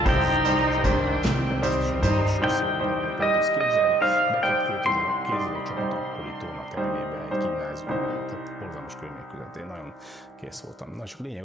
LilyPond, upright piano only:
<<
  \new Staff \with { instrumentName = "Upright piano" } { \time 6/8 \key c \minor \tempo 4. = 46 <g ees' c''>8 <g ees' c''>8 <ees g c''>8 r8 <g ees' c''>8 <g ees' c''>8 | <g ees' c''>8 <g ees' c''>8 <g ees' g'>8 r8 <g ees' c''>8 <g ees' c''>8 | r8 <g ees' d''>8 <g ees' c''>8 r8 <g ees' c''>8 <g ees' c''>8 | <g ees' c''>2. | }
  \new Staff \with { instrumentName = "Upright piano" } { \clef bass \time 6/8 \key c \minor <c, c>2. | <c, c>2. | <c, c>2. | c,2. | }
>>